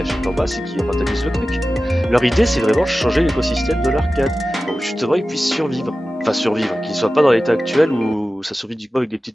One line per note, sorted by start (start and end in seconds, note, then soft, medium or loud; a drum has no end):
0.00 0.47 G#3 medium
0.00 4.92 D#4 medium
0.00 0.47 F4 medium
0.00 4.97 F4 medium
0.00 0.47 G#4 medium
0.00 0.47 A#4 medium
0.00 0.23 D#5 medium
0.00 4.97 F5 medium
0.09 0.48 F1 medium
0.09 0.18 C4 loud
0.09 kick loud
0.09 snare loud
0.09 closed hi-hat soft
0.23 0.32 A#3 medium
0.23 closed hi-hat medium
0.23 claves medium
0.37 0.46 F4 medium
0.37 kick loud
0.37 closed hi-hat soft
0.51 0.60 F3 medium
0.51 4.92 G#3 medium
0.51 4.92 A#4 medium
0.51 4.92 D#5 medium
0.51 closed hi-hat medium
0.65 0.74 F3 medium
0.79 0.88 C4 medium
0.79 1.36 G#4 medium
0.79 kick loud
0.79 closed hi-hat medium
0.93 1.45 A#1 loud
0.93 1.01 C4 loud
0.93 closed hi-hat soft
1.07 1.12 F3 medium
1.07 kick loud
1.07 snare loud
1.07 closed hi-hat medium
1.21 1.29 F3 medium
1.21 closed hi-hat soft
1.34 1.43 C4 loud
1.34 1.64 A#4 medium
1.34 kick loud
1.34 closed hi-hat medium
1.48 1.87 A#1 medium
1.48 1.57 F3 medium
1.48 closed hi-hat soft
1.62 1.71 C4 loud
1.62 2.19 C5 loud
1.62 closed hi-hat medium
1.76 1.85 C4 loud
1.76 kick medium
1.76 closed hi-hat soft
1.76 claves medium
1.90 2.02 F2 medium
1.90 1.99 A#3 loud
1.90 closed hi-hat soft
2.04 2.13 F4 medium
2.04 kick loud
2.18 2.26 F3 medium
2.18 2.73 C#5 loud
2.18 closed hi-hat medium
2.32 2.43 C#2 loud
2.32 2.40 F3 medium
2.32 kick loud
2.32 snare loud
2.39 closed hi-hat soft
2.46 2.57 A#1 loud
2.46 2.54 C4 medium
2.46 closed hi-hat soft
2.50 closed hi-hat soft
2.55 closed hi-hat soft
2.59 2.68 C4 loud
2.59 closed hi-hat soft
2.59 claves soft
2.64 closed hi-hat medium
2.69 closed hi-hat medium
2.69 claves soft
2.73 2.79 F3 medium
2.73 3.03 C#5 loud
2.73 kick loud
2.73 closed hi-hat medium
2.78 claves medium
2.87 2.96 F3 medium
2.87 closed hi-hat soft
3.01 3.10 C4 loud
3.01 3.56 D#5 loud
3.01 kick loud
3.01 closed hi-hat medium
3.15 3.67 A#1 loud
3.15 3.24 F3 medium
3.15 closed hi-hat soft
3.15 claves medium
3.29 3.38 C4 loud
3.29 kick loud
3.29 snare loud
3.29 closed hi-hat medium
3.43 3.51 C4 loud
3.43 closed hi-hat soft
3.50 closed hi-hat soft
3.57 3.65 A#3 loud
3.57 4.64 F5 loud
3.57 closed hi-hat medium
3.64 closed hi-hat soft
3.71 4.00 A#1 medium
3.71 3.79 F4 medium
3.71 closed hi-hat soft
3.85 3.93 F3 medium
3.85 closed hi-hat medium
3.91 claves medium
3.98 4.14 D#2 medium
3.98 4.07 F3 medium
3.98 kick loud
4.12 4.24 G#1 medium
4.12 4.21 F3 medium
4.12 closed hi-hat soft
4.16 closed hi-hat soft
4.19 closed hi-hat soft
4.23 closed hi-hat soft
4.26 4.39 G3 loud
4.26 kick loud
4.26 closed hi-hat soft
4.26 claves soft
4.30 closed hi-hat soft
4.33 closed hi-hat soft
4.37 closed hi-hat soft
4.40 4.53 F3 medium
4.40 closed hi-hat medium
4.54 4.63 C4 medium
4.54 snare loud
4.54 closed hi-hat soft
4.61 closed hi-hat medium
4.68 4.76 D#4 medium
4.68 5.80 G#4 loud
4.68 claves medium
4.82 4.90 G#3 loud
4.82 closed hi-hat soft
4.96 5.04 F3 medium
4.96 8.13 G#3 medium
4.96 8.13 D#4 medium
4.96 8.13 F4 medium
4.96 8.13 A#4 medium
4.96 8.13 D#5 medium
4.96 8.13 G5 medium
5.10 5.18 F3 medium
5.23 5.32 C4 medium
5.37 5.46 C4 medium
5.51 5.56 F3 medium
5.51 snare loud
5.65 5.74 F3 medium
5.79 5.88 C4 medium
5.79 7.19 D#5 loud
5.93 6.01 F3 medium
6.07 6.15 C4 medium
6.21 6.29 C4 medium
6.21 claves soft
6.35 6.43 A#3 medium
6.48 6.57 F4 medium
6.62 6.71 F3 medium
6.62 snare loud
6.76 6.85 F3 medium
6.90 6.99 C4 medium
7.04 7.13 C4 medium
7.18 7.23 F3 medium
7.18 7.75 C5 loud
7.32 7.40 F3 medium
7.46 7.54 C4 medium
7.59 7.68 F3 medium
7.59 claves medium
7.73 7.82 C4 medium
7.73 8.13 G#4 medium
7.73 snare loud
7.87 7.96 C4 medium
8.01 8.10 A#3 medium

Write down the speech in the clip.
achètent en masse et qui rentabilisent le truc. Leur idée, c'est vraiment changer l'écosystème de l'arcade pour que justement ils puissent survivre. Enfin, survivre, qu'ils soient pas dans l'état actuel où ça survit uniquement avec des petits